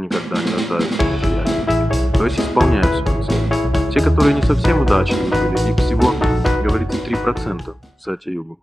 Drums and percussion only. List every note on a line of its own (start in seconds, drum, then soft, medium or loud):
0.11 snare medium
0.34 snare medium
0.45 snare medium
0.57 snare medium
0.79 snare loud
0.90 snare medium
1.00 kick loud
1.00 crash medium
1.24 kick medium
1.24 closed hi-hat medium
1.46 snare loud
1.46 closed hi-hat medium
1.70 closed hi-hat medium
1.93 closed hi-hat medium
2.15 kick medium
2.15 closed hi-hat medium
2.27 snare soft
2.37 snare loud
2.37 closed hi-hat medium
2.61 kick medium
2.61 closed hi-hat medium
2.83 kick loud
2.83 closed hi-hat medium
3.07 kick medium
3.07 closed hi-hat medium
3.30 snare loud
3.30 closed hi-hat medium
3.53 closed hi-hat medium
3.74 kick medium
3.74 closed hi-hat medium
3.98 closed hi-hat medium
4.20 snare loud
4.20 closed hi-hat medium
4.43 kick medium
4.43 open hi-hat soft
4.65 kick loud
4.65 closed hi-hat medium
4.88 kick medium
4.88 closed hi-hat medium
5.11 snare loud
5.11 closed hi-hat medium
5.23 snare soft
5.34 closed hi-hat medium
5.57 closed hi-hat medium
5.78 kick loud
5.78 closed hi-hat medium
6.01 snare loud
6.01 closed hi-hat medium
6.24 kick medium
6.24 open hi-hat soft
6.46 kick loud
6.46 closed hi-hat medium
6.69 kick medium
6.69 closed hi-hat medium
6.92 snare loud
6.92 closed hi-hat medium
7.15 closed hi-hat medium
7.37 kick medium
7.37 closed hi-hat medium
7.59 kick medium
7.59 closed hi-hat medium
7.83 snare loud
7.83 closed hi-hat medium
8.05 kick loud
8.05 closed hi-hat medium
8.17 closed hi-hat medium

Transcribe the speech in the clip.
никогда не рождаются в материальном мире. То есть исполняют свою цель. Те, которые не совсем удачливы были, их всего, говорится, 3% в Сатя-Югу,